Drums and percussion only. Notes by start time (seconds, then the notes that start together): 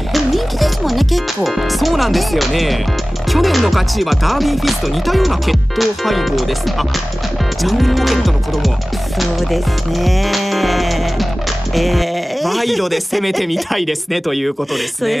0.16 clap, closed hi-hat
0.33 closed hi-hat
0.61 kick
0.72 closed hi-hat
0.89 closed hi-hat
1.01 kick
1.18 closed hi-hat
1.29 clap, closed hi-hat
1.46 closed hi-hat
1.74 closed hi-hat
1.85 closed hi-hat
2.02 closed hi-hat
2.14 snare
2.42 clap, closed hi-hat
2.59 closed hi-hat
2.70 snare
2.88 kick
2.99 closed hi-hat
3.16 closed hi-hat
3.27 kick
3.44 closed hi-hat
3.55 clap, closed hi-hat
3.73 kick, closed hi-hat
4.01 closed hi-hat
4.12 kick, closed hi-hat
4.29 closed hi-hat
4.40 snare
4.68 clap, closed hi-hat
4.85 closed hi-hat
5.14 kick
5.25 closed hi-hat
5.42 closed hi-hat
5.54 kick
5.82 clap, closed hi-hat
5.99 closed hi-hat
6.27 closed hi-hat
6.38 closed hi-hat
6.56 closed hi-hat
6.67 snare
6.95 clap, closed hi-hat
7.12 closed hi-hat
7.24 clap, snare
7.41 kick
7.52 closed hi-hat
7.69 closed hi-hat
7.80 kick
7.97 closed hi-hat
8.08 clap, closed hi-hat
8.25 kick, closed hi-hat
8.54 closed hi-hat
8.65 kick, closed hi-hat
8.82 closed hi-hat
8.93 snare
9.21 clap, closed hi-hat
9.38 closed hi-hat
9.67 kick
9.78 closed hi-hat
9.95 closed hi-hat
10.06 kick
10.23 closed hi-hat
10.34 clap, closed hi-hat
10.52 closed hi-hat
10.80 closed hi-hat
10.91 closed hi-hat
11.08 closed hi-hat
11.20 snare
11.48 clap, closed hi-hat
11.65 closed hi-hat
11.76 snare
11.93 kick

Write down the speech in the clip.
でも人気ですもんね結構。そうなんですよね、ね、去年の勝ち馬ダービーフィズと似たような血統配合です。あジャングルポケットの子供。そうですね。えー、ワイドで攻めてみたいですね ということですね。